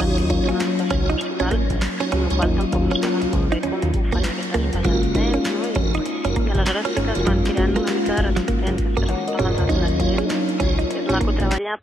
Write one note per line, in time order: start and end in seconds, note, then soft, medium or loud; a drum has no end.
0.00 0.39 D#2 loud
0.00 0.24 F#3 medium
0.00 0.24 A#3 medium
0.00 0.24 C#4 medium
0.00 0.10 D#4 medium
0.00 0.17 D#4 medium
0.00 0.24 F4 medium
0.00 0.17 F#4 medium
0.00 0.17 C#5 loud
0.00 kick loud
0.00 closed hi-hat medium
0.00 crash medium
0.18 closed hi-hat medium
0.29 0.44 F#3 medium
0.29 0.44 A#3 medium
0.29 0.44 C#4 medium
0.29 0.48 D#4 medium
0.29 0.44 F4 medium
0.29 0.48 F#4 medium
0.29 0.48 C#5 medium
0.29 muted clean electric guitar stroke soft
0.29 kick medium
0.29 closed hi-hat medium
0.48 1.38 F#3 medium
0.48 1.39 A#3 medium
0.48 0.55 C#4 medium
0.48 1.39 C#4 medium
0.48 1.39 F4 medium
0.48 closed hi-hat medium
0.60 muted clean electric guitar stroke soft
0.60 snare loud
0.60 clap medium
0.60 closed hi-hat medium
0.79 closed hi-hat medium
0.90 1.15 C#2 medium
0.90 1.01 C#4 medium
0.90 1.08 D#4 medium
0.90 1.08 F#4 medium
0.90 1.09 C#5 medium
0.90 kick loud
0.90 closed hi-hat medium
1.09 1.16 D#4 medium
1.09 closed hi-hat soft
1.21 muted clean electric guitar stroke soft
1.21 closed hi-hat medium
1.39 1.49 A#1 medium
1.39 1.46 C#4 medium
1.39 1.50 D#4 medium
1.39 1.51 F#4 medium
1.39 1.51 C#5 medium
1.39 closed hi-hat soft
1.51 1.62 A#3 medium
1.51 kick medium
1.51 closed hi-hat medium
1.70 1.79 A#1 medium
1.70 kick medium
1.70 closed hi-hat medium
1.82 muted clean electric guitar stroke soft
1.82 snare loud
1.82 clap medium
1.82 closed hi-hat medium
2.00 2.07 C#4 medium
2.00 2.11 D#4 medium
2.00 2.11 F#4 medium
2.00 2.11 C#5 medium
2.00 closed hi-hat medium
2.12 2.27 C#2 medium
2.12 2.23 C#4 medium
2.12 closed hi-hat medium
2.30 2.40 C#2 medium
2.30 2.41 D#4 medium
2.30 2.42 F#4 medium
2.30 2.42 C#5 medium
2.30 closed hi-hat medium
2.42 2.57 D#2 loud
2.42 2.66 F#3 medium
2.42 2.66 A#3 medium
2.42 2.67 C#4 medium
2.42 2.53 D#4 medium
2.42 2.67 F4 medium
2.42 kick loud
2.42 closed hi-hat medium
2.61 closed hi-hat medium
2.72 2.88 D#2 medium
2.72 2.86 F#3 medium
2.72 2.86 A#3 medium
2.72 2.87 C#4 medium
2.72 2.87 F4 loud
2.72 muted clean electric guitar stroke soft
2.72 kick medium
2.72 closed hi-hat medium
2.91 3.81 F#3 medium
2.91 3.81 A#3 medium
2.91 3.81 C#4 medium
2.91 2.98 C#4 medium
2.91 3.02 D#4 medium
2.91 3.81 F4 medium
2.91 3.02 F#4 medium
2.91 3.02 C#5 medium
2.91 closed hi-hat medium
3.03 3.14 A#3 medium
3.03 snare medium
3.03 clap medium
3.03 closed hi-hat medium
3.22 3.26 C#2 soft
3.22 muted clean electric guitar stroke soft
3.22 closed hi-hat medium
3.33 3.48 C#2 medium
3.33 kick medium
3.33 closed hi-hat medium
3.52 3.58 D#4 medium
3.52 closed hi-hat soft
3.63 3.71 D#2 soft
3.63 3.74 C#4 medium
3.63 closed hi-hat medium
3.82 3.92 D#2 medium
3.82 muted clean electric guitar stroke soft
3.82 closed hi-hat medium
3.94 kick medium
3.94 closed hi-hat medium
4.12 4.22 D#2 medium
4.12 4.19 A#3 medium
4.12 4.23 D#4 medium
4.12 4.23 F#4 medium
4.12 4.24 C#5 medium
4.12 kick medium
4.12 closed hi-hat medium
4.24 snare loud
4.24 clap medium
4.24 closed hi-hat medium
4.43 closed hi-hat medium
4.54 4.70 C#2 loud
4.54 4.65 A#3 medium
4.54 closed hi-hat medium
4.73 4.82 F1 medium
4.73 closed hi-hat soft
4.84 5.24 F#1 loud
4.84 4.95 F#3 medium
4.84 5.09 G#3 medium
4.84 5.09 A#3 medium
4.84 5.09 C#4 medium
4.84 5.02 F4 medium
4.84 5.09 F4 medium
4.84 5.02 F#4 medium
4.84 5.02 A#4 loud
4.84 kick loud
4.84 closed hi-hat medium
5.03 closed hi-hat medium
5.14 5.28 G#3 medium
5.14 5.29 A#3 medium
5.14 5.29 C#4 medium
5.14 5.29 D#4 medium
5.14 5.32 F4 medium
5.14 5.33 F#4 medium
5.14 5.33 A#4 medium
5.14 muted clean electric guitar stroke soft
5.14 kick medium
5.14 closed hi-hat medium
5.33 6.23 G#3 medium
5.33 6.23 A#3 medium
5.33 6.24 C#4 medium
5.33 5.40 C#4 medium
5.33 6.24 F4 medium
5.33 closed hi-hat medium
5.45 muted clean electric guitar stroke soft
5.45 snare loud
5.45 clap medium
5.45 closed hi-hat medium
5.64 closed hi-hat medium
5.75 6.00 F1 loud
5.75 5.86 C#4 medium
5.75 5.93 F4 medium
5.75 5.93 F#4 medium
5.75 5.93 A#4 medium
5.75 kick loud
5.75 closed hi-hat medium
5.94 6.01 D#4 medium
5.94 closed hi-hat medium
6.06 muted clean electric guitar stroke soft
6.06 closed hi-hat medium
6.24 6.34 F#1 medium
6.24 6.31 C#4 medium
6.24 6.35 F4 medium
6.24 6.35 F#4 medium
6.24 6.36 A#4 medium
6.24 closed hi-hat soft
6.36 6.47 A#3 medium
6.36 kick medium
6.36 closed hi-hat medium
6.55 6.64 F#1 medium
6.55 kick medium
6.55 closed hi-hat medium
6.66 muted clean electric guitar stroke soft
6.66 snare loud
6.66 clap medium
6.66 closed hi-hat medium
6.85 6.92 C#4 medium
6.85 6.96 F4 medium
6.85 6.96 F#4 medium
6.85 6.96 A#4 medium
6.85 closed hi-hat medium
6.97 7.12 G#1 medium
6.97 7.07 C#4 medium
6.97 closed hi-hat medium
7.15 7.25 F1 medium
7.15 7.26 F4 medium
7.15 7.26 F#4 medium
7.15 7.27 A#4 medium
7.15 closed hi-hat soft
7.26 7.42 F#1 medium
7.26 7.37 F#3 medium
7.26 7.51 G#3 medium
7.26 7.51 A#3 medium
7.26 7.51 C#4 medium
7.26 7.52 F4 medium
7.26 kick medium
7.26 closed hi-hat medium
7.45 snare medium
7.45 closed hi-hat medium
7.57 7.72 F#1 medium
7.57 7.71 G#3 medium
7.57 7.71 A#3 medium
7.57 7.71 C#4 medium
7.57 7.72 F#4 medium
7.57 muted clean electric guitar stroke soft
7.57 kick medium
7.57 closed hi-hat medium
7.75 8.66 G#3 medium
7.75 8.66 A#3 medium
7.75 7.83 A#3 medium
7.75 8.66 C#4 medium
7.75 7.87 F4 medium
7.75 8.66 F4 loud
7.75 7.87 F#4 medium
7.75 7.87 A#4 medium
7.75 closed hi-hat medium
7.87 7.98 G#3 medium
7.87 snare loud
7.87 clap medium
7.87 closed hi-hat medium
8.06 8.11 F1 soft
8.06 muted clean electric guitar stroke soft
8.06 closed hi-hat medium
8.17 8.33 F1 loud
8.17 kick medium
8.17 closed hi-hat medium
8.36 8.43 F#3 medium
8.36 snare medium
8.36 closed hi-hat medium
8.48 8.56 F#1 soft
8.48 8.59 A#3 medium
8.48 kick medium
8.48 closed hi-hat medium
8.67 8.77 F#1 medium
8.67 muted clean electric guitar stroke soft
8.67 closed hi-hat soft
8.78 kick medium
8.78 closed hi-hat medium
8.97 9.07 F#1 medium
8.97 9.03 A#3 medium
8.97 9.08 F4 medium
8.97 9.08 F#4 medium
8.97 9.08 A#4 medium
8.97 kick loud
8.97 closed hi-hat soft
9.09 9.27 C#5 medium
9.09 9.27 F#5 medium
9.09 closed hi-hat medium
9.09 high tom medium
9.28 9.39 A#4 medium
9.28 9.39 D#5 medium
9.28 closed hi-hat medium
9.38 9.54 F1 medium
9.38 9.49 C#4 medium
9.38 9.57 F4 medium
9.38 9.57 F#4 medium
9.38 9.57 G#4 medium
9.38 9.57 A#4 medium
9.38 9.57 C#5 medium
9.38 closed hi-hat medium
9.38 mid tom loud
9.58 9.67 C#2 medium
9.58 9.69 F4 medium
9.58 9.87 A#4 medium
9.58 closed hi-hat medium
9.58 floor tom medium
9.69 10.09 D#2 loud
9.69 9.94 F#3 medium
9.69 9.94 A#3 medium
9.69 9.94 C#4 medium
9.69 9.87 D#4 medium
9.69 9.80 D#4 medium
9.69 9.94 F4 medium
9.69 9.87 F#4 medium
9.69 9.87 C#5 loud
9.69 kick loud
9.69 closed hi-hat medium
9.88 closed hi-hat medium
9.99 10.13 F#3 medium
9.99 10.14 A#3 medium
9.99 10.14 C#4 medium
9.99 10.17 D#4 medium
9.99 10.14 F4 loud
9.99 10.17 F#4 medium
9.99 10.18 C#5 medium
9.99 muted clean electric guitar stroke soft
9.99 kick medium
9.99 closed hi-hat medium
10.18 11.08 F#3 medium
10.18 11.08 A#3 medium
10.18 10.25 C#4 medium
10.18 11.09 C#4 medium
10.18 10.24 D4 medium
10.18 closed hi-hat medium
10.26 11.12 D#4 medium
10.30 muted clean electric guitar stroke soft
10.30 snare loud
10.30 clap medium
10.30 closed hi-hat medium
10.49 closed hi-hat soft
10.60 10.85 C#2 medium
10.60 10.71 C#4 medium
10.60 10.78 D#4 medium
10.60 10.78 F#4 medium
10.60 10.78 C#5 medium
10.60 kick loud
10.60 closed hi-hat medium
10.79 10.85 D#4 medium
10.79 closed hi-hat medium
10.91 muted clean electric guitar stroke soft
10.91 closed hi-hat medium
11.09 11.19 A#1 medium
11.09 11.16 C#4 medium
11.09 11.20 D#4 medium
11.09 11.20 F#4 medium
11.09 11.20 C#5 medium
11.09 closed hi-hat medium
11.21 11.31 A#3 medium
11.21 kick medium
11.21 closed hi-hat medium
11.40 11.49 A#1 medium
11.40 kick medium
11.40 closed hi-hat medium
11.51 muted clean electric guitar stroke soft
11.51 snare loud
11.51 clap medium
11.51 closed hi-hat medium